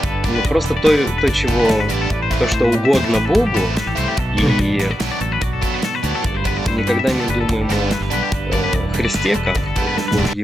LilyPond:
<<
  \new Staff \with { instrumentName = "Clean electric guitar" } { \time 5/4 \key g \major \tempo 4 = 145 a'8 d''16 b'16 d''8 b'16 d''16 b'16 d''16 a'16 b'16 d''16 a'8 b'16 a'16 b'16 d''16 a'16 | d''16 c''16 b'16 d''16 c''16 b'16 g'16 e''16 c''16 a'16 b'16 a'8 g'16 a'8 b'16 g'16 c''16 g'16 | a'8 d''16 b'16 d''8 b'16 d''16 b'16 d''16 a'16 b'16 d''16 a'8 b'16 a'16 b'16 d''16 a'16 | d''16 c''16 b'16 d''16 c''16 b'16 g'16 e''16 d''16 a'16 b'16 a'8 g'16 a'8 b'16 g'16 b'16 g'16 |
a'8 d''16 b'16 d''8 b'16 d''16 b'16 d''16 a'16 b'16 d''16 a'8 b'16 a'16 b'16 d''16 a'16 | }
  \new Staff \with { instrumentName = "Clean electric guitar" } { \time 5/4 \key g \major << { b'4 e'8 a'4 b'8 a'8 b'8 b'4 | b'4 c'8 g'4 b'8 g'8 b'8 a'4 | a'4 d'8 e'16 fis'8. a'8 fis'8 a'4. | a'16 b'8. e'8 a'4 a'16 b'16 a'8 a'16 b'16 a'16 b'8. |
b'4 e'8 a'4 b'8 a'8 b'8 b'4 | } \\ { <g, g>8 g4. d2 g,8 g8 | a,8 a4. e2 a,8 a8 | b,8 b4. fis2 b,8 a,8 | g,8 g4. d2 g,8 g8 |
g,8 g4. d2 g,8 g8 | } >> }
  \new Staff \with { instrumentName = "Overdriven electric guitar" } { \time 5/4 \key g \major r8 <d g b d'>8 r4 <d g b d'>8 r4 <d g b d'>8 r8 <d g b d'>8 | r8 <e a c' e'>8 r4 <e a c' e'>8 r4 <e a c' e'>8 r8 <e a c' e'>8 | r8 <b, fis b d'>8 r4 <b, fis b d'>8 r4 <b, fis b d'>8 r8 <b, fis b d'>8 | r8 <d g b d'>8 r4 <d g b d'>8 r4 <d g b d'>8 r8 <d g b d'>8 |
r8 <d g b d'>8 r4 <d g b d'>8 r4 <d g b d'>8 r8 <d g b d'>8 | }
  \new Staff \with { instrumentName = "Fingered electric bass" } { \clef bass \time 5/4 \key g \major g,,4 e,,4 g,,16 r16 e,,8 g,,8 fis,,8 g,,8 a,,8 | a,,4 a,4 e,16 r16 a,,8 a,,8 a,,8. a,,16 c,16 r16 | b,,4 a,,4 b,,16 r16 a,,8 b,,8 r4 d,16 r16 | g,,4 g,4 d,16 r16 g,,8 g,,8 g,,8. g,,16 b,,16 r16 |
g,,4 e,,4 g,,16 r16 e,,8 g,,8 r4 e,,16 r16 | }
  \new DrumStaff \with { instrumentName = "Drums" } \drummode { \time 5/4 <hh bd>8 <hh bd>8 <hh bd>8 hh8 <hh sn>8 hh8 <hh bd sn>8 <hh bd>8 <hh sn>8 hh8 | <hh bd>8 <hh bd sn>8 <hh bd>8 hh8 <hh sn>8 <hh sn>8 <hh bd>8 <hh sn>8 <hh sn>8 hh8 | <hh bd>8 <hh bd sn>8 <hh bd>8 <hh sn>8 <hh sn>8 hh8 <hh bd>8 <hh bd>8 <hh sn>8 hh8 | <hh bd>8 <hh bd>8 <hh bd sn>8 hh8 <hh sn>8 hh8 <hh bd>8 <hh sn>8 <hh sn>8 hh8 |
<hh bd>8 <hh bd>8 <hh bd>8 hh8 <hh sn>8 hh8 <hh bd sn>8 <hh bd>8 \tuplet 3/2 { sn8 sn8 sn8 } | }
>>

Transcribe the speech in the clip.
ну, просто то, то, чего, то, что угодно Богу, и угу. никогда не думаем о э, Христе как о Божьей